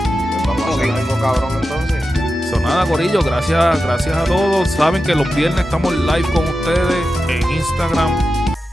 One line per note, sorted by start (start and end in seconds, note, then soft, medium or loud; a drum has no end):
0.03 0.15 A1 medium
0.03 2.10 G3 medium
0.03 1.86 G3 medium
0.03 2.11 B3 soft
0.03 2.11 C#4 soft
0.03 2.12 E4 medium
0.03 1.86 E4 medium
0.03 0.45 A4 medium
0.03 1.86 C#5 medium
0.03 kick medium
0.03 closed hi-hat medium
0.19 closed hi-hat soft
0.32 closed hi-hat medium
0.44 0.55 B1 medium
0.44 0.57 B4 medium
0.44 kick medium
0.44 closed hi-hat soft
0.58 0.84 C#5 medium
0.58 snare medium
0.71 0.81 A1 medium
0.71 closed hi-hat soft
0.83 1.04 A2 medium
0.83 1.59 E5 medium
0.83 closed hi-hat medium
0.97 closed hi-hat soft
1.10 1.30 A2 medium
1.10 closed hi-hat medium
1.23 closed hi-hat soft
1.36 kick medium
1.36 closed hi-hat medium
1.49 1.60 A1 medium
1.49 closed hi-hat medium
1.63 2.02 G5 medium
1.63 snare medium
1.76 1.86 B1 medium
1.89 1.99 B1 medium
1.89 kick medium
1.89 closed hi-hat medium
2.02 2.12 C#2 medium
2.02 2.08 F#5 medium
2.02 snare soft
2.02 closed hi-hat soft
2.14 2.26 D2 medium
2.14 4.21 A3 medium
2.14 4.22 B3 soft
2.14 6.06 B3 medium
2.14 4.22 E4 soft
2.14 2.22 F4 soft
2.14 6.06 A4 medium
2.14 6.06 D5 medium
2.14 2.97 A5 medium
2.14 kick medium
2.14 closed hi-hat medium
2.23 4.25 F#4 medium
2.42 closed hi-hat medium
2.55 2.65 E2 medium
2.55 kick medium
2.55 closed hi-hat soft
2.68 snare medium
2.80 2.95 D2 medium
2.80 closed hi-hat soft
2.94 3.14 D3 medium
2.94 3.20 E5 medium
2.94 closed hi-hat medium
3.08 closed hi-hat soft
3.20 3.41 D2 medium
3.20 3.57 D5 medium
3.20 kick medium
3.20 closed hi-hat medium
3.46 3.67 E2 medium
3.46 closed hi-hat medium
3.61 closed hi-hat medium
3.72 3.93 F#2 medium
3.72 4.14 F#5 medium
3.72 snare medium
3.99 4.20 C#2 medium
3.99 kick medium
3.99 closed hi-hat medium
4.13 4.27 E5 medium
4.13 closed hi-hat soft
4.24 4.36 D2 medium
4.24 5.80 A3 medium
4.24 5.80 B3 soft
4.24 5.80 E4 soft
4.24 5.81 F#4 medium
4.24 5.05 A5 medium
4.24 kick medium
4.24 closed hi-hat medium
4.53 closed hi-hat medium
4.65 4.75 E2 medium
4.65 kick medium
4.65 closed hi-hat soft
4.79 snare medium
4.91 5.01 D2 medium
5.04 5.25 D3 medium
5.04 5.25 F#5 medium
5.04 closed hi-hat medium
5.18 closed hi-hat soft
5.25 5.32 D#5 medium
5.31 5.51 D3 medium
5.31 5.69 E5 medium
5.31 closed hi-hat medium
5.57 kick medium
5.57 closed hi-hat medium
5.70 5.81 D2 medium
5.70 closed hi-hat soft
5.83 6.36 A3 soft
5.83 6.36 B3 soft
5.83 6.36 E4 soft
5.83 5.90 F4 soft
5.83 6.21 D5 medium
5.83 snare medium
5.90 6.40 F#4 soft
5.97 6.07 E2 medium
5.97 closed hi-hat soft
6.10 6.23 C#2 medium
6.10 kick medium
6.10 closed hi-hat medium
6.23 6.33 D2 medium
6.23 6.88 D5 medium
6.23 closed hi-hat soft
6.35 6.46 E1 medium
6.35 7.91 B2 medium
6.35 7.90 G#3 soft
6.35 7.65 G#3 medium
6.35 7.91 D4 soft
6.35 7.65 F4 medium
6.35 7.91 F4 medium
6.35 7.65 B4 medium
6.35 kick medium
6.35 closed hi-hat medium
6.63 closed hi-hat medium
6.75 6.86 F1 medium
6.75 kick medium
6.75 closed hi-hat soft
6.88 7.16 C#5 medium
6.88 snare medium
7.02 7.12 E1 medium
7.15 7.43 E2 medium
7.15 7.23 E5 medium
7.15 closed hi-hat medium
7.29 closed hi-hat soft
7.41 7.61 E1 medium
7.41 7.79 C5 medium
7.41 kick medium
7.41 closed hi-hat medium
7.67 7.88 F1 medium
7.67 closed hi-hat medium
7.80 7.88 B4 medium
7.80 closed hi-hat medium
7.93 8.14 E1 medium
7.93 8.46 G#3 medium
7.93 8.20 G#3 medium
7.93 8.45 B3 soft
7.93 8.46 D4 medium
7.93 8.20 F4 medium
7.93 8.47 F4 medium
7.93 8.48 G#4 medium
7.93 8.20 B4 medium
7.93 snare loud
8.07 closed hi-hat soft
8.20 8.40 G#1 medium
8.20 kick medium
8.20 closed hi-hat medium
8.34 snare soft
8.34 closed hi-hat medium
8.45 8.54 A1 medium
8.45 8.54 G3 medium
8.45 8.54 B3 medium
8.45 8.54 C#4 medium
8.45 8.54 E4 medium
8.45 8.54 A4 medium
8.45 8.54 C#5 medium
8.45 kick medium
8.45 closed hi-hat medium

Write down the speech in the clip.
Pues vamos a hacer algo cabrón entonces. So, nada, Corillo, gracias, gracias a todos. Saben que los viernes estamos live con ustedes en Instagram,